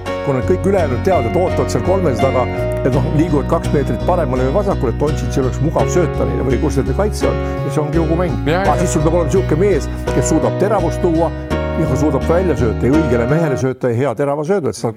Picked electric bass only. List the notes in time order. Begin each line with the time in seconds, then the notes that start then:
Already playing: F#1
0.43 F#1
0.78 F#1
1.15 F#1
1.50 F#1
1.86 F#1
2.22 F#1
2.57 A#1
2.93 B1
3.28 B1
3.64 B1
4.01 B1
4.36 B1
4.72 B1
5.08 B1
5.43 B1
5.79 C#2
6.15 C#2
6.50 C#2
6.87 C#2
7.23 C#2
7.58 C#3
7.94 C#2
8.29 A#1
8.65 B1
9.00 B1
9.36 B1
9.72 B1
10.07 B1
10.43 B2
10.79 B1
11.15 C#2
11.51 D#2
11.87 D#2
12.22 D#2
12.58 D#2
12.94 D#2
13.30 D#3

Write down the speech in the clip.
kuna kõik ülejäänud teavad, et ootavad seal kolmesaja taga, et noh, liiguvad kaks meetrit paremale või vasakule, et Dontšitšil oleks mugav sööta neile või kus nende kaitse on ja see ongi kogu mäng. aga siis sul peab olema niisugune mees, kes suudab teravust luua ja kui suudab välja sööta ja õigele mehele sööta ja hea terava söödu, et saad